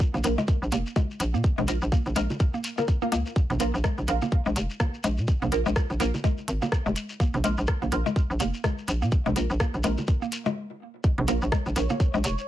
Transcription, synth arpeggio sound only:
0.14 0.18 A#3 medium
0.38 0.41 G#3 loud
0.72 0.78 A#3 medium
0.96 1.00 G#3 loud
1.34 1.38 A#3 medium
1.58 1.61 G#3 loud
1.92 1.98 A#3 medium
2.16 2.20 G#3 medium
2.54 2.58 A#3 medium
2.78 2.82 A#3 medium
3.02 3.06 A#3 loud
3.12 3.21 A#3 loud
3.60 3.66 A#3 medium
3.84 3.88 G#3 loud
4.22 4.26 A#3 medium
4.46 4.49 G#3 loud
4.80 4.86 A#3 medium
5.04 5.08 G#3 loud
5.42 5.46 A#3 medium
5.66 5.69 G#3 loud
6.00 6.06 A#3 medium
6.24 6.28 G#3 loud
6.62 6.66 A#3 medium
6.86 6.89 G#3 loud
7.20 7.26 A#3 medium
7.44 7.48 G#3 loud
7.82 7.86 A#3 medium
8.06 8.09 G#3 loud
8.40 8.46 A#3 medium
8.64 8.68 G#3 loud
9.02 9.06 A#3 medium
9.26 9.29 G#3 loud
9.60 9.66 A#3 medium
9.84 9.88 G#3 loud
10.22 10.26 A#3 medium
10.46 10.49 G#3 loud
11.28 11.34 A#3 medium
11.52 11.56 G#3 loud
11.90 11.94 A#3 medium
12.14 12.17 G#3 loud

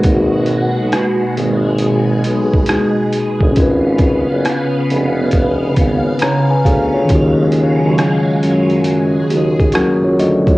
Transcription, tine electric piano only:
0.00 2.62 G#3 medium
0.00 3.59 A#3 medium
0.00 2.64 D#4 medium
0.00 2.65 F#4 medium
0.00 2.67 B4 medium
2.66 3.56 G#3 medium
2.66 3.56 D#4 medium
2.66 3.57 F#4 soft
2.71 3.58 G#4 medium
3.52 6.59 C#4 medium
3.57 6.18 F4 medium
3.62 6.20 B4 medium
6.22 6.50 C#5 medium
6.22 6.49 A#5 medium
6.51 6.65 B4 medium
6.51 6.65 G#5 medium
6.65 6.93 G#4 medium
6.65 6.93 F5 medium
6.94 7.08 F4 medium
6.94 7.36 C#5 medium
7.05 9.24 D#3 medium
7.05 9.25 C#4 medium
7.10 9.26 F4 medium
7.10 9.28 F#4 medium
7.15 9.29 G#4 medium
9.31 9.58 A#3 soft
9.31 9.58 F#4 medium
9.60 9.74 G#4 medium
9.74 10.57 F#3 medium
9.74 10.03 C#4 medium
9.74 10.19 F#4 loud
9.74 10.02 A#4 medium
10.04 10.18 F4 medium
10.04 10.18 C#5 medium
10.19 10.47 F#4 medium
10.19 10.46 D#5 medium
10.48 10.57 F4 soft
10.48 10.57 C#5 medium

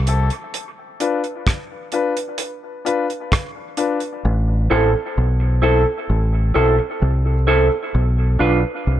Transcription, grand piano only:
0.07 0.27 C4 medium
0.07 0.27 E4 medium
0.07 0.27 A4 loud
1.00 1.19 D4 medium
1.00 1.20 F4 medium
1.00 1.20 B4 medium
1.93 2.12 D4 medium
1.93 2.12 F4 medium
1.93 2.12 B4 medium
2.85 3.04 D4 medium
2.85 3.04 F4 medium
2.85 3.05 B4 loud
3.77 3.97 D4 medium
3.77 3.97 F4 medium
3.77 3.97 B4 medium
4.70 4.89 C4 medium
4.70 4.89 E4 medium
4.70 4.90 A4 medium
5.62 5.81 C4 medium
5.62 5.82 E4 medium
5.62 5.82 A4 loud
6.54 6.74 C4 medium
6.54 6.74 E4 medium
6.54 6.74 A4 loud
7.25 7.34 E4 soft
7.25 7.34 A4 soft
7.47 7.66 C4 medium
7.47 7.66 E4 medium
7.47 7.67 A4 medium
8.39 8.59 D4 medium
8.39 8.59 F4 medium
8.39 8.59 B4 medium

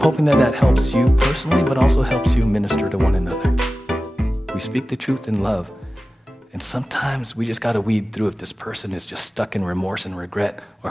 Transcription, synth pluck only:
0.32 0.43 D5 medium
1.21 1.32 C5 medium
1.52 1.62 D5 medium
2.11 2.22 D5 medium
2.70 2.81 E5 medium
3.59 3.70 B4 medium
3.89 4.00 D5 medium
4.49 4.59 E5 medium
5.08 5.18 D5 medium
5.97 6.08 C5 medium
6.27 6.38 E5 medium
6.86 6.97 E5 medium
7.46 7.56 D5 medium

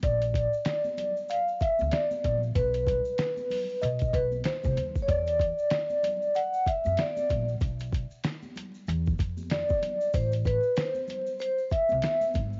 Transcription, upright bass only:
0.03 0.45 A#1 medium
1.81 1.91 D2 medium
2.25 2.51 A#1 medium
2.56 2.98 B1 loud
3.83 4.09 B2 loud
4.14 4.40 B1 medium
4.65 4.75 C2 medium
4.77 5.03 D#2 medium
5.08 5.50 E2 loud
6.86 6.96 F#2 medium
7.31 7.56 A#1 medium
7.62 8.04 B1 medium
8.88 9.14 E2 loud
9.19 9.61 F2 medium
10.14 10.56 A1 medium
11.92 12.02 C2 medium
12.35 12.59 G#1 medium

